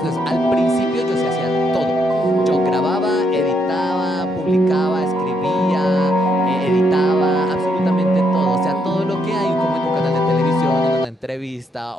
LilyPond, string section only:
\new Staff \with { instrumentName = "String section" } { \time 4/4 \tempo 4 = 108 <e b g'>1 | <fis cis' ais'>1 | <fis ais cis'>1~ | <fis ais cis'>1 |
<e b g'>1 | }